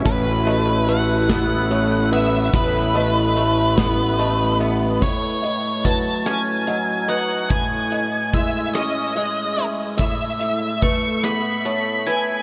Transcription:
<<
  \new Staff \with { instrumentName = "Lead electric guitar" } { \time 6/8 \key a \lydian \tempo 4. = 48 b'4 fis''4. e''8 | b'2~ b'8 r8 | cis''4 a''8 gis''4 fis''8 | gis''4 e''8 dis''4 r8 |
e''4 cis'''8 b''4 gis''8 | }
  \new Staff \with { instrumentName = "Felt piano" } { \time 6/8 \key a \lydian r8 dis''8 b'4 cis''8 b'8~ | b'8 dis''8 e''4 dis''8 e''8 | r8 dis''8 b'4 dis''8 b'8~ | b'8 dis''8 e'4 dis''8 e''8 |
r8 e''8 b'4 cis''8 b'8 | }
  \new Staff \with { instrumentName = "Ambient pad" } { \time 6/8 \key a \lydian <a e' b'>2.~ | <a e' b'>2. | r2. | r2. |
r2. | }
  \new Staff \with { instrumentName = "Clean electric guitar" } { \time 6/8 \key a \lydian a,8 a8 a8 b8 a8 b8 | a,8 a8 a8 b8 a8 b8 | a,4 fis8 cis'8 fis8 dis'8 | a,4 gis8 cis'8 gis4 |
a,4 a8 b8 a8 e'8 | }
  \new Staff \with { instrumentName = "Fingered electric bass" } { \clef bass \time 6/8 \key a \lydian a,,2. | a,,2. | r2. | r2. |
r2. | }
  \new DrumStaff \with { instrumentName = "Drums" } \drummode { \time 6/8 <hh bd>8 hh8 hh8 <hh bd sn>8 hh8 hh8 | <hh bd>8 hh8 hh8 <hh bd sn>8 hh8 hh8 | <hh bd>8 hh8 <hh bd>8 <hh ss>8 hh8 hh8 | <hh bd>8 hh8 <hh bd>8 <hh ss>8 hh8 hh8 |
<hh bd>8 hh8 <hh bd>8 <hh ss>8 hh8 hh8 | }
>>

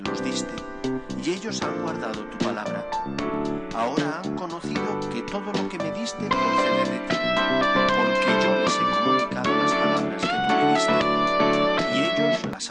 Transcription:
<<
  \new Staff \with { instrumentName = "Lead electric guitar" } { \time 6/8 \key c \lydian \tempo 4. = 77 r2. | r2. | r2. | r2. |
c''4 r8 e''4 d''8 | c''4. d''4 r8 | d''4 r8 fis''4 e''8 | d''4. e''4 r8 | }
  \new Staff \with { instrumentName = "Grand piano" } { \time 6/8 \key c \lydian << { r2. | r2 d''8 a''8 | r2. | r2 d''4 |
r2. | r2. | r2. | r2. | } \\ { <e b c' d' g'>2. | <f bes c' d' a'>2. | <fis cis' d' e' a'>2. | <g b d' fis' a'>2. |
<g c' d' e' b'>8 <g c' d' e' d''>4. <g c' d' e' c''>8. <g c' d' e' c''>16~ | <g c' d' e' c''>8. <g c' d' e' a'>2 r16 | <fis cis' d' e' a'>8 <fis cis' d' e' a'>4. <fis cis' d' e' a'>8. <fis a d' e' b'>16~ | <fis a d' e' b'>8. <fis a d' e' a'>2 r16 | } >> }
  \new Staff \with { instrumentName = "Fingered electric bass" } { \clef bass \time 6/8 \key c \lydian c,16 c,8 r8. c16 r16 c,16 r8 c,16 | bes,,16 bes,,8 r8. bes,16 r16 bes,,16 r8 des,16 | d,16 d,8 r8. d16 r16 d,16 r8 d,16 | g,,16 g,,8 r8. g,16 r16 g,,16 r8 g,,16 |
c,8 r16 c,8 r8 b,,16 r16 c16 r16 c,16 | c,8 r16 c,8 r8 b,,16 r16 c16 r16 c,16 | d,8 r16 d,8 r8 cis,16 r16 d16 r16 d,16 | d,8 r16 d,8 r8 cis,16 r16 d16 r16 cis,16 | }
  \new DrumStaff \with { instrumentName = "Drums" } \drummode { \time 6/8 <hh bd>8 hh8 <hh bd>8 hh8 hh8 hh8 | <hh bd>8 hh8 <hh bd>8 <hh sn>8 hh8 hh8 | <hh bd>8 hh8 <hh bd>8 <hh sn>8 hh8 hh8 | <hh bd>8 hh8 <hh bd>8 <hh sn>8 hh8 hh8 |
<cymc bd>8 hh8 hh8 <hh bd sn>8 hh8 hh8 | <hh bd>8 hh8 hh8 <hh bd sn>8 hh8 hh8 | <hh bd>8 hh8 hh8 <hh bd sn>8 hh8 hh8 | <hh bd>8 hh8 hh8 <hh bd sn>8 hh8 sn16 tomfh16 | }
>>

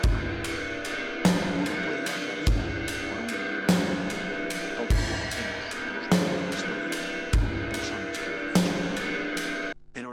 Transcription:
\new DrumStaff \with { instrumentName = "Drums" } \drummode { \time 6/8 \tempo 4. = 49 <bd cymr>8 cymr8 cymr8 <cymr sn>8 cymr8 cymr8 | <bd cymr>8 cymr8 cymr8 <cymr sn>8 cymr8 cymr8 | <cymc bd>8 cymr8 cymr8 <cymr sn>8 cymr8 cymr8 | <bd cymr>8 cymr8 cymr8 <cymr sn>8 cymr8 cymr8 | }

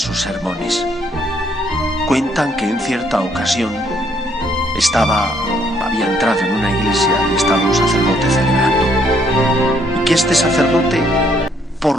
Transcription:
<<
  \new Staff \with { instrumentName = "Violin section" } { \time 3/4 \key bes \major \tempo 4 = 110 d''8. ees''16 f''8. g''16 a''8. bes''16 | c'''8 bes''8 a''8 g''8 f''8. ees''16 | f''32 g''32 f''8 g''16 a''8. bes''16 c'''8. d'''16 | d'''8 c'''8 bes''8 a''8 g''8 a''8 |
\key g \dorian bes''4. d'''8 c'''8. bes''16 | a''4. g''8 bes''8 r8 | c''8. d''16 e''8. f''16 e''8. d''16 | }
  \new Staff \with { instrumentName = "Violin section" } { \time 3/4 \key bes \major r4 <f' bes'>4 <g' bes'>4 | r4 <g' c''>4 <g' c''>4 | r4 <a' c''>4 <a' c''>4 | r4 <f' bes'>4 <f' bes'>4 |
\key g \dorian r8 <f' g'>4 <f' g'>4 <f' g'>8 | <e' c''>8 <e' c''>4 <e' c''>8 <e' c''>8 <e' c''>8 | <f' c''>2 <g' bes'>4 | }
  \new Staff \with { instrumentName = "Cello section" } { \time 3/4 \key bes \major r4 f'4 g'4 | ees'4 c'2~ | c'2. | bes2 bes'4 |
\key g \dorian g'2 f'4 | e'4 a'4 g'4 | f'2 g'4 | }
  \new Staff \with { instrumentName = "Viola section" } { \time 3/4 \key bes \major r4 <bes d'>4 <bes ees'>4 | r4 <g c'>4 <g c'>4 | r4 <f c'>4 <f f'>4 | r4 <f d'>4 <f d'>4 |
\key g \dorian r8 <g d'>4 <g d'>4 <g d'>8 | <g c'>8 <g c'>4 <g c'>8 <g c'>8 <g c'>8 | <f c'>2 <d d'>4 | }
  \new Staff \with { instrumentName = "Double bass section" } { \clef bass \time 3/4 \key bes \major bes,,4 r4 ees,4 | ees,4 r2 | f,4 r4 ees,4 | d,4 r2 |
\key g \dorian bes,,4 bes,,4 bes,,4 | c,4 c,4 bes,,4 | a,,2 bes,,4 | }
>>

